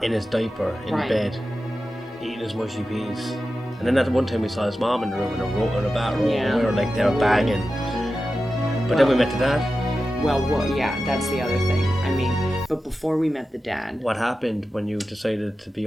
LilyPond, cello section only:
\new Staff \with { instrumentName = "Cello section" } { \clef bass \time 6/8 \key b \major \tempo 4. = 95 b,2.~ | b,2. | b,2. | fis,2~ fis,8 r8 |
b,2. | ais,2.~ | ais,2. | b,2. |
e,4. e,4. | fis,4. fis,4. | }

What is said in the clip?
in his diaper, in Right. bed, eating his mushy peas. And then at the one time we saw his mom in the room in a ro- in a bathrobe, Yeah, and we were like they were weird. banging. But then we met the dad. Well, well, yeah, that's the other thing. I mean, but before we met the dad, What happened when you decided to be